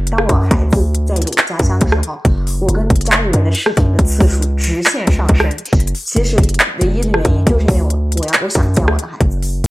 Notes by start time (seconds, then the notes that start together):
Already playing: F#1
0.07 closed hi-hat
0.18 cross-stick
0.29 F#2, kick, closed hi-hat
0.51 D2, kick, closed hi-hat
0.73 D2, kick, open hi-hat
0.95 closed hi-hat
1.16 closed hi-hat
1.22 closed hi-hat
1.27 closed hi-hat
1.33 closed hi-hat
1.38 clap, closed hi-hat
1.59 F#2, kick, closed hi-hat
1.81 D2, kick, closed hi-hat
1.92 cross-stick
2.03 closed hi-hat
2.25 F#1, kick, closed hi-hat
2.47 open hi-hat
2.68 F#1, closed hi-hat
2.90 F#1, kick, closed hi-hat
2.96 closed hi-hat
3.01 closed hi-hat
3.06 closed hi-hat
3.12 clap, closed hi-hat
3.33 F#2, closed hi-hat
3.55 closed hi-hat
3.66 cross-stick
3.77 F#2, kick, closed hi-hat
3.99 C#2, kick, closed hi-hat
4.20 C#2, kick, open hi-hat
4.42 closed hi-hat
4.64 closed hi-hat
4.86 clap, closed hi-hat
5.07 C#2, kick, closed hi-hat
5.29 C#2, kick, closed hi-hat
5.40 cross-stick
5.51 closed hi-hat
5.58 closed hi-hat
5.65 closed hi-hat
5.73 F#1, kick, closed hi-hat
5.80 closed hi-hat
5.87 closed hi-hat
5.95 open hi-hat
6.16 F#1, closed hi-hat
6.38 F#1, kick, closed hi-hat
6.43 closed hi-hat
6.49 closed hi-hat
6.54 closed hi-hat
6.60 clap, closed hi-hat
6.81 F#1, closed hi-hat
7.03 closed hi-hat
7.14 cross-stick
7.25 F#2, kick, closed hi-hat
7.47 D2, kick, closed hi-hat
7.68 D2, kick, open hi-hat
7.90 closed hi-hat
8.12 closed hi-hat
8.17 closed hi-hat
8.23 closed hi-hat
8.28 closed hi-hat
8.34 clap, closed hi-hat
8.55 F#2, kick, closed hi-hat
8.76 D2, kick, closed hi-hat
8.88 cross-stick
8.99 closed hi-hat
9.21 F#1, kick, closed hi-hat
9.42 open hi-hat